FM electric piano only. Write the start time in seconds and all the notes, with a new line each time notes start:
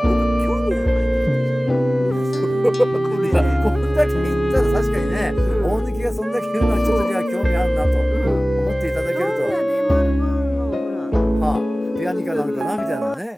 0.03 A#3 C4 D4 F4 A4
1.67 B3 C4 D4 E4 G4
3.32 C4 C#4 D#4 F4 G#4
4.54 C#3 A3 B3 E4 G#4
6.60 A#3 C4 D4 F4 A4
8.24 C3 G3 D4 E4 G4
9.90 G#3 C#4 D#4 F4 C#5
11.12 A3 C#4 E4 G#4 B4
12.61 G#5
12.78 E5
13.02 C#5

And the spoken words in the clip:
なんか興味が湧いてきたじゃない皆さんこれで。こんだけ言ったら確かにね、うん。大貫がそんだけ言うのはちょっとじゃあ興味あるなとうん。思っていただけると、どんなデマルバーンのほらはあ、ピアニカなのかなみたいなね。